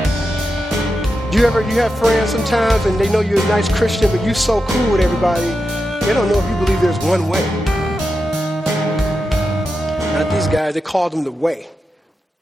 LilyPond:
<<
  \new Staff \with { instrumentName = "Tenor saxophone" } { \time 4/4 \key f \major \tempo 4 = 91 d'4. c'8 c'4 d'8 c'8~ | c'8 r8 c'8 a4 c'4. | d'4. f'4. r8 g'8 | ees'4 ees'4 ees'8 ees'4. | }
  \new Staff \with { instrumentName = "Picked electric bass" } { \clef bass \time 4/4 \key f \major f,,4 f,,8 c,8 d,8 d,8 c,8 d,8 | f,,8 f,8 f,4 a,,8 f,,8 f,,8 bes,,8 | bes,,4 bes,,8 f,,8 g,8 g,8 e,8 ees,8 | ees,8 ees8 ees4 g,8 ees,8 ees,8 g,8 | }
  \new DrumStaff \with { instrumentName = "Drums" } \drummode { \time 4/4 <cymc bd>8 hh8 <hh sn>8 <hh bd>8 <hh bd>8 hh8 <hh sn>8 hh8 | <hh bd>8 hh8 <hh sn>8 <hh bd>8 <hh bd>8 hh8 <hh sn>8 <hh bd>8 | hh8 hh8 <hh sn>8 <hh bd>8 <hh bd>8 hh8 <hh sn>8 <hh bd>8 | hh8 hh8 <hh sn>8 <hh bd>8 <hh bd>8 hh8 sn8 toml16 tomfh16 | }
>>